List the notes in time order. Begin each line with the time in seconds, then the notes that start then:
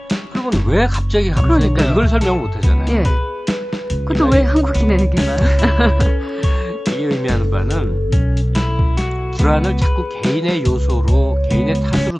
Already playing: C#5
0.10 snare, closed hi-hat
0.35 snare
0.52 F#1, snare, closed hi-hat
0.94 closed hi-hat
1.37 B1 C#5, kick, closed hi-hat
1.61 closed hi-hat
1.79 E5, snare, closed hi-hat
2.03 kick
2.21 A4, snare, closed hi-hat
2.45 F#1
2.63 C#2 B3, kick, closed hi-hat
2.87 closed hi-hat
3.05 G#4 B4, kick, closed hi-hat
3.47 B4, snare, closed hi-hat
3.73 snare
3.90 C#2, closed hi-hat
4.15 snare
4.32 C#5, kick, closed hi-hat
4.56 closed hi-hat
4.74 C#2 B3, closed hi-hat
4.98 closed hi-hat
5.17 C#2 C#4 C#5, snare, open hi-hat
5.41 kick
5.59 E4, closed hi-hat
5.97 B4, closed hi-hat
6.01 C#4 A4, kick
6.43 C#5, kick, closed hi-hat
6.86 B4, snare, closed hi-hat
7.11 snare
7.28 F#1 A4, snare, closed hi-hat
7.71 closed hi-hat
8.12 B1 C#4, kick, closed hi-hat
8.37 closed hi-hat
8.55 E4, snare, closed hi-hat
8.79 kick
8.97 F#4, snare, closed hi-hat
9.39 C#2 B3, kick, closed hi-hat
9.64 closed hi-hat
9.82 G#4 B4, kick, closed hi-hat
10.23 B4, snare, closed hi-hat
10.49 snare
10.65 C#2, kick, closed hi-hat
10.90 closed hi-hat
11.08 C#5, kick, closed hi-hat
11.51 C#2 B3, closed hi-hat
11.75 closed hi-hat
11.93 C#2 C#4 C#5, snare, open hi-hat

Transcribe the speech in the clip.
그러면 왜 갑자기 감소했냐. 이걸 설명 못 하잖아요. 예. 그것도 왜 한국인에게만? 이게 의미하는 바는 불안을 자꾸 개인의 요소로 개인의 탓으로